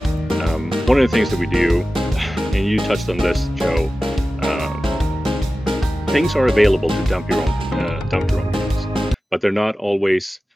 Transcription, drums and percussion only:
0.05 kick, closed hi-hat
0.30 snare, closed hi-hat
0.47 kick, closed hi-hat
0.71 snare, closed hi-hat
0.87 kick, closed hi-hat
1.13 snare, closed hi-hat
1.29 closed hi-hat
1.54 kick, snare, closed hi-hat
1.70 kick, closed hi-hat
1.95 snare, closed hi-hat
2.12 kick, closed hi-hat
2.37 snare, closed hi-hat
2.53 kick, closed hi-hat
2.78 snare, closed hi-hat
2.95 closed hi-hat
3.19 kick, snare, closed hi-hat
3.35 kick, closed hi-hat
3.60 snare, closed hi-hat
3.77 kick, closed hi-hat
4.02 snare, closed hi-hat
4.18 kick, closed hi-hat
4.43 snare, closed hi-hat
4.59 closed hi-hat
4.84 kick, snare, closed hi-hat
5.00 kick, closed hi-hat
5.25 snare, closed hi-hat
5.42 kick, closed hi-hat
5.67 snare, closed hi-hat
5.83 kick, closed hi-hat
6.08 snare, closed hi-hat
6.24 closed hi-hat
6.48 kick, snare, closed hi-hat
6.64 kick, closed hi-hat
6.89 snare, closed hi-hat
7.06 kick, closed hi-hat
7.31 snare, closed hi-hat
7.47 kick, snare
7.59 snare
7.72 high tom
7.80 high tom
7.88 mid tom
8.01 mid tom
8.13 floor tom
8.21 floor tom
8.29 kick, closed hi-hat
8.53 snare, closed hi-hat
8.70 kick, closed hi-hat
8.96 snare, closed hi-hat

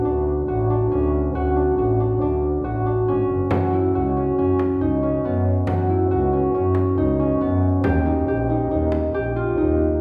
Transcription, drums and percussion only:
3.51 frame drum
4.59 frame drum
5.24 frame drum
5.67 frame drum
6.75 frame drum
7.41 frame drum
7.84 frame drum
8.92 frame drum
9.58 frame drum

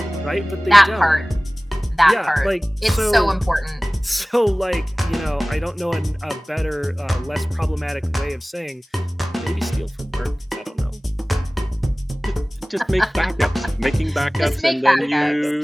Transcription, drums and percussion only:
0.13 low bongo, shaker
1.31 kick, shaker
1.45 shaker
1.57 shaker
1.72 cross-stick, shaker
1.83 kick, shaker
1.98 shaker
2.09 cross-stick, shaker
2.23 shaker
2.36 kick, shaker
2.50 shaker
2.62 shaker
2.77 shaker
2.88 kick, clap, mid tom, shaker
3.03 shaker
3.15 cross-stick, shaker
3.30 shaker
3.41 kick, shaker
3.56 shaker
3.67 shaker
3.82 cross-stick, shaker
3.94 kick, shaker
4.09 shaker
4.20 shaker
4.34 shaker
4.47 kick, shaker
4.61 shaker
4.73 cross-stick, shaker
4.87 shaker
4.99 kick, clap, mid tom, shaker
5.13 snare, shaker
5.26 shaker
5.40 snare, shaker
5.52 kick, shaker
5.66 shaker
5.78 shaker
5.93 cross-stick, shaker
6.04 kick, shaker
6.19 shaker
6.30 cross-stick, shaker
6.44 shaker
6.57 kick, shaker
6.71 shaker
6.83 shaker
6.98 shaker
7.09 kick, clap, mid tom, shaker
7.24 shaker
7.36 cross-stick, shaker
7.51 shaker
7.62 kick, shaker
7.77 shaker
7.88 shaker
8.03 shaker
8.15 kick, clap, shaker
8.30 shaker
8.41 shaker
8.55 shaker
8.68 shaker
8.82 shaker
8.94 cross-stick, shaker
9.08 shaker
9.20 clap, mid tom, shaker
9.34 snare, shaker
9.47 cross-stick, shaker
9.61 snare, shaker
9.73 kick, low conga, shaker
9.87 shaker
9.99 low conga, shaker
10.14 cross-stick, shaker
10.25 kick, high bongo, shaker
10.40 shaker
10.51 cross-stick, low bongo, shaker
10.65 low bongo, shaker
10.78 kick, low conga, shaker
10.92 shaker
11.04 shaker
11.19 low bongo, shaker
11.30 kick, clap, mid tom, high bongo, shaker
11.45 shaker
11.57 cross-stick, low bongo, shaker
11.72 shaker
11.83 kick, low conga, shaker
11.98 shaker
12.09 low conga, shaker
12.24 cross-stick, shaker
12.36 kick, high bongo, shaker
12.51 shaker
12.62 low bongo, shaker
12.76 low bongo, shaker
12.89 kick, low conga, shaker
13.03 shaker
13.15 cross-stick, shaker
13.29 low bongo, shaker
13.41 kick, clap, mid tom, high bongo, shaker
13.55 snare, shaker
13.68 low bongo, shaker
13.83 snare, shaker
13.94 kick, low conga, shaker
14.08 shaker
14.20 low conga, shaker
14.35 cross-stick, shaker
14.46 kick, high bongo, shaker

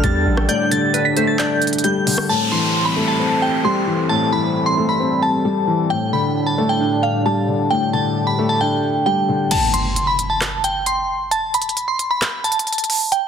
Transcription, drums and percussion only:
0.04 kick, closed hi-hat
0.37 cross-stick
0.49 closed hi-hat
0.71 closed hi-hat
0.94 closed hi-hat
1.17 closed hi-hat
1.39 clap, closed hi-hat
1.62 closed hi-hat
1.67 closed hi-hat
1.73 closed hi-hat
1.78 closed hi-hat
1.84 closed hi-hat
2.07 open hi-hat
2.18 cross-stick
9.51 closed hi-hat, crash
9.74 closed hi-hat
9.96 closed hi-hat
10.19 closed hi-hat
10.41 cross-stick, clap, closed hi-hat
10.64 closed hi-hat
10.86 closed hi-hat
11.31 closed hi-hat
11.54 closed hi-hat
11.62 closed hi-hat
11.69 closed hi-hat
11.77 closed hi-hat
11.99 closed hi-hat
12.22 cross-stick, clap, closed hi-hat
12.44 closed hi-hat
12.52 closed hi-hat
12.59 closed hi-hat
12.67 closed hi-hat
12.73 closed hi-hat
12.78 closed hi-hat
12.84 closed hi-hat
12.90 open hi-hat
13.12 closed hi-hat

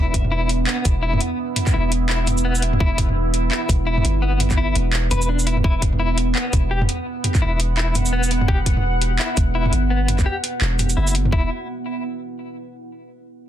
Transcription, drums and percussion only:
0.14 kick, closed hi-hat, mid tom
0.25 mid tom
0.49 closed hi-hat
0.67 clap
0.85 kick, closed hi-hat, shaker
1.13 mid tom
1.21 closed hi-hat
1.56 closed hi-hat, mid tom
1.67 kick, clap, mid tom, shaker
1.92 closed hi-hat
2.10 clap
2.27 closed hi-hat, mid tom, shaker
2.38 shaker
2.55 shaker
2.62 closed hi-hat
2.73 mid tom
2.80 kick
2.98 kick, closed hi-hat, mid tom
3.09 mid tom
3.34 closed hi-hat
3.51 clap
3.69 kick, closed hi-hat, shaker
3.98 mid tom
4.05 closed hi-hat
4.40 closed hi-hat, mid tom
4.51 kick, clap, mid tom, shaker
4.75 closed hi-hat
4.93 clap
5.11 closed hi-hat, mid tom, shaker
5.22 shaker
5.39 shaker
5.47 closed hi-hat
5.57 mid tom
5.64 kick
5.82 kick, closed hi-hat, mid tom
5.93 mid tom
6.18 closed hi-hat
6.35 clap
6.53 kick, closed hi-hat, shaker
6.81 mid tom
6.89 closed hi-hat
7.24 closed hi-hat, mid tom
7.35 kick, clap, mid tom, shaker
7.60 closed hi-hat
7.78 clap
7.95 closed hi-hat, mid tom, shaker
8.06 shaker
8.24 shaker
8.31 closed hi-hat
8.41 mid tom
8.48 kick
8.66 kick, closed hi-hat, mid tom
8.77 mid tom
9.02 closed hi-hat
9.19 clap
9.37 kick, closed hi-hat, shaker
9.66 mid tom
9.73 closed hi-hat
10.08 closed hi-hat, mid tom
10.19 kick, clap, mid tom, shaker
10.44 closed hi-hat
10.61 clap
10.79 closed hi-hat, mid tom, shaker
10.90 closed hi-hat, shaker
11.07 shaker
11.15 closed hi-hat
11.25 mid tom
11.32 kick

